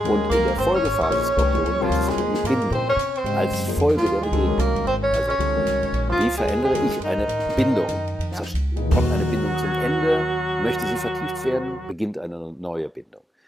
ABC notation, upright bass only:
X:1
M:4/4
L:1/8
Q:"Swing" 1/4=224
K:Abm
V:1 name="Upright bass" clef=bass
E,,2 =C,,2 =G,,,2 A,,, z | B,,,2 =C,,2 D,,2 =D,,2 | E,,2 A,,2 B,,2 =C,2 | A,,2 G,,2 =F,,2 E,,2 |
D,,2 =C,,2 A,,,2 B,,,2 | D,,2 =C,,2 B,,,2 D,,2 | E,,2 =F,, z G,, z =A,, z | A,,2 G,,2 =F,,2 D,,2 |
E,,8- | E,,8 |]